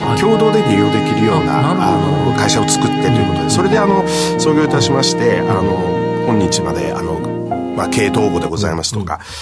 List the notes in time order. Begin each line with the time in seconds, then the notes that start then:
0.01 C2 D#3 G#3 D#4 G#4 D#5 A#5
0.33 D#4
0.63 C3
0.93 D#4
1.24 C3
1.53 D#4
1.83 C2 D#3 D#4 G#4 G#5
2.14 C3
2.45 D#4
2.76 C3
3.08 D#4
3.39 C3
3.71 D#2 F3 G3 D#4 F4 A#4 D#5 G#5
4.03 D#4
4.36 A#2
4.66 F3 D#4 F4 A#4 G5
4.99 D#4
5.31 A#2
5.63 D#4
5.94 A#2
6.27 D#4
6.58 F4
6.89 D#4
7.21 A#2
7.51 F2 F3 G#3 C4 F4 G#4 C5 F5
7.82 C4
8.14 C3
8.45 F4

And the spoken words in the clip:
はい、共同で利用できるような、あの、会社を作ってということで、うん。うん、それであの、創業いたしまして、あの、今日まで、あの、まあ、経営統合でございますとか、